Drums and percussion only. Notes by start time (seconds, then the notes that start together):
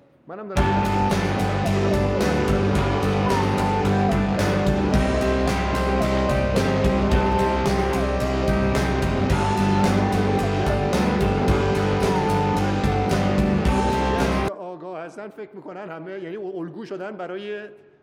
0.57 kick, ride
0.84 ride, tambourine
0.98 tambourine
1.10 snare, ride, tambourine
1.25 tambourine
1.39 snare, ride, tambourine
1.66 ride
1.80 tambourine
1.94 kick, ride, tambourine
2.21 snare, ride, tambourine
2.48 kick, ride
2.63 tambourine
2.75 kick, ride
3.02 ride, tambourine
3.17 tambourine
3.29 snare, ride, tambourine
3.43 tambourine
3.57 ride, tambourine
3.85 ride
3.98 tambourine
4.11 kick, ride
4.39 snare, ride, tambourine
4.67 kick, ride
4.81 tambourine
4.94 kick, crash
5.21 ride, tambourine
5.36 tambourine
5.48 snare, ride, tambourine
5.75 snare, ride, tambourine
6.02 ride
6.17 tambourine
6.29 kick, ride, tambourine
6.56 snare, ride, tambourine
6.84 kick, ride
6.98 tambourine
7.11 kick, ride, tambourine
7.24 tambourine
7.38 ride, tambourine
7.66 snare, ride, tambourine
7.79 tambourine
7.93 ride, tambourine
8.20 ride, tambourine
8.35 tambourine
8.48 kick, ride, tambourine
8.62 tambourine
8.75 snare, ride, tambourine
9.02 kick, ride
9.16 tambourine
9.30 kick, crash
9.57 ride, tambourine
9.71 tambourine
9.84 snare, ride, tambourine
10.12 snare, ride, tambourine
10.39 ride
10.54 tambourine
10.66 kick, ride, tambourine
10.93 snare, ride, tambourine
11.21 kick, ride
11.35 tambourine
11.48 kick, ride
11.75 ride, tambourine
11.87 tambourine
12.00 snare, ride, tambourine
12.15 tambourine
12.29 ride, tambourine
12.57 ride
12.69 tambourine
12.84 kick, ride
13.09 snare, ride, tambourine
13.38 kick, ride
13.50 tambourine
13.65 kick, crash
13.90 ride, tambourine
14.04 tambourine
14.18 snare, ride, tambourine
14.32 tambourine
14.45 tambourine